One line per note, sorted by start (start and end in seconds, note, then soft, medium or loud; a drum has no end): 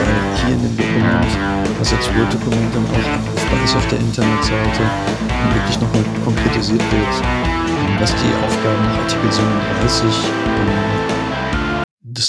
0.05 0.35 G1 loud
0.05 0.37 G2 loud
0.05 kick loud
0.17 open hi-hat medium
0.37 0.47 F1 loud
0.37 0.48 F2 loud
0.37 kick medium
0.37 open hi-hat medium
0.48 0.68 F1 medium
0.48 0.65 F2 medium
0.59 open hi-hat medium
0.80 1.00 A1 medium
0.80 1.01 A2 loud
0.80 snare medium
0.90 high tom medium
1.00 1.21 F1 medium
1.00 1.22 F2 loud
1.00 mid tom medium
1.12 floor tom medium
1.22 1.32 A1 medium
1.22 1.33 A2 loud
1.22 kick medium
1.22 open hi-hat medium
1.32 1.63 G1 loud
1.32 1.64 G2 loud
1.32 kick medium
1.44 open hi-hat medium
1.65 1.76 A1 medium
1.65 1.75 A2 medium
1.65 snare loud
1.65 open hi-hat medium
1.76 1.86 A1 medium
1.76 1.86 A2 medium
1.87 2.07 B1 medium
1.87 2.08 B2 medium
1.87 kick loud
1.87 snare soft
1.87 open hi-hat medium
2.08 2.29 G1 loud
2.08 2.29 G2 loud
2.08 kick medium
2.08 open hi-hat medium
2.30 2.40 A1 medium
2.30 2.40 A2 medium
2.30 open hi-hat medium
2.40 2.60 A1 medium
2.40 2.58 A2 medium
2.52 snare loud
2.52 open hi-hat medium
2.62 2.72 A1 medium
2.62 2.73 A2 medium
2.73 2.93 A1 medium
2.73 2.90 A2 medium
2.73 open hi-hat medium
2.85 snare soft
2.94 3.04 A1 medium
2.94 3.05 A2 loud
2.94 kick loud
2.94 open hi-hat medium
3.05 3.14 D2 medium
3.05 3.15 D3 medium
3.14 3.25 A1 medium
3.14 3.26 A2 medium
3.14 open hi-hat medium
3.26 3.35 A1 medium
3.26 3.37 A2 medium
3.36 3.46 A1 medium
3.36 3.48 A2 loud
3.36 snare loud
3.36 open hi-hat medium
3.47 3.78 C2 medium
3.47 3.80 C3 loud
3.47 kick loud
3.57 open hi-hat medium
3.79 3.90 A1 loud
3.79 3.91 A2 loud
3.79 kick loud
3.79 open hi-hat medium
3.90 4.11 A1 medium
3.90 4.08 A2 medium
4.00 open hi-hat medium
4.22 4.42 D2 loud
4.22 4.44 D3 medium
4.22 snare loud
4.22 open hi-hat medium
4.43 4.64 A1 medium
4.43 4.65 A2 loud
4.43 kick loud
4.43 open hi-hat medium
4.64 4.75 A1 loud
4.64 4.76 A2 medium
4.64 kick loud
4.64 open hi-hat medium
4.76 5.06 G1 loud
4.76 5.08 G2 medium
4.86 open hi-hat medium
5.07 5.17 A1 medium
5.07 5.19 A2 medium
5.07 snare loud
5.07 open hi-hat medium
5.18 5.28 A1 medium
5.18 5.30 A2 medium
5.29 5.50 B1 medium
5.29 5.51 B2 medium
5.29 kick loud
5.29 snare soft
5.29 open hi-hat medium
5.51 5.71 G1 loud
5.51 5.72 G2 loud
5.51 kick loud
5.51 open hi-hat medium
5.73 5.83 A1 medium
5.73 5.82 A2 medium
5.73 open hi-hat medium
5.83 6.04 A1 medium
5.83 6.00 A2 medium
5.94 snare loud
5.94 open hi-hat medium
6.04 6.15 A1 medium
6.04 6.14 A2 medium
6.15 6.36 A1 medium
6.15 6.33 A2 medium
6.15 open hi-hat medium
6.28 snare soft
6.37 6.47 A1 loud
6.37 6.47 A2 loud
6.37 kick loud
6.37 open hi-hat medium
6.48 6.59 D2 loud
6.48 6.58 D3 medium
6.59 6.69 A1 medium
6.59 6.69 A2 medium
6.59 open hi-hat medium
6.70 6.80 A1 medium
6.70 6.79 A2 medium
6.80 6.91 A1 medium
6.80 6.90 A2 loud
6.80 snare loud
6.80 open hi-hat medium
6.91 7.21 C2 loud
6.91 7.23 C3 loud
6.91 kick loud
7.03 open hi-hat medium
7.23 7.43 B1 loud
7.23 7.43 B2 loud
7.23 kick loud
7.23 open hi-hat medium
7.44 7.75 E2 medium
7.44 7.76 E3 medium
7.44 kick loud
7.44 open hi-hat medium
7.66 snare medium
7.77 7.87 D2 medium
7.77 7.87 D3 medium
7.87 7.98 A1 medium
7.87 7.98 A2 medium
7.87 mid tom medium
7.98 8.08 F2 loud
7.98 8.08 F3 loud
7.98 floor tom medium
8.09 8.26 A1 medium
8.09 8.95 A2 medium
8.09 8.51 E3 medium
8.09 8.53 A3 medium
8.09 8.54 C4 medium
8.09 8.55 E4 loud
8.09 8.55 A4 loud
8.09 kick loud
8.09 crash loud
8.32 8.49 A1 medium
8.51 8.70 A2 medium
8.51 8.96 E3 medium
8.51 8.77 A3 medium
8.51 8.75 C4 medium
8.51 8.96 E4 medium
8.51 snare loud
8.51 open hi-hat medium
8.55 8.74 E4 medium
8.74 8.91 A2 medium
8.74 8.98 A3 medium
8.74 8.98 C4 medium
8.74 8.98 E4 medium
8.84 kick medium
8.95 9.29 A1 loud
8.95 9.38 A2 medium
8.95 9.39 E3 medium
8.95 9.20 A3 medium
8.95 9.17 C4 medium
8.95 9.18 E4 medium
8.95 kick medium
8.95 open hi-hat soft
8.99 9.15 E4 medium
9.16 9.60 C4 medium
9.16 9.57 D4 medium
9.16 9.58 E4 medium
9.20 9.63 A3 medium
9.39 9.55 A1 medium
9.39 snare loud
9.39 open hi-hat medium
9.59 9.77 A1 medium
9.59 9.83 C4 medium
9.59 9.84 E4 medium
9.64 9.83 A3 medium
9.81 9.99 A1 medium
9.81 10.45 A2 medium
9.81 10.24 E3 medium
9.81 10.25 A3 medium
9.81 10.26 C4 medium
9.81 10.21 E4 medium
9.81 kick loud
9.81 open hi-hat medium
9.85 10.28 E4 medium
10.04 10.21 A1 medium
10.24 10.42 A2 medium
10.24 10.67 E3 medium
10.24 10.50 A3 medium
10.24 10.47 C4 medium
10.24 10.64 G4 medium
10.24 snare loud
10.24 open hi-hat soft
10.29 10.45 E4 medium
10.46 10.63 A2 medium
10.46 10.69 C4 medium
10.46 10.70 E4 medium
10.46 kick medium
10.50 10.69 A3 medium
10.57 kick medium
10.67 11.02 A1 loud
10.67 11.10 A2 medium
10.67 11.11 E3 medium
10.67 10.92 A3 medium
10.67 10.89 C4 medium
10.67 11.28 A4 loud
10.67 kick medium
10.67 open hi-hat medium
10.71 10.87 E4 medium
10.88 11.32 C4 medium
10.88 11.30 E4 medium
10.92 11.35 A3 medium
11.09 11.28 A1 medium
11.09 snare loud
11.09 open hi-hat medium
11.31 11.49 C2 medium
11.31 11.53 C4 medium
11.31 11.52 E4 medium
11.36 11.52 A3 medium
11.51 11.70 D2 medium
11.51 11.84 D3 medium
11.51 11.84 A3 loud
11.51 11.84 D4 medium
11.51 11.84 F4 medium
11.51 kick loud
11.51 open hi-hat medium
11.55 11.84 F4 medium
11.75 11.84 D2 medium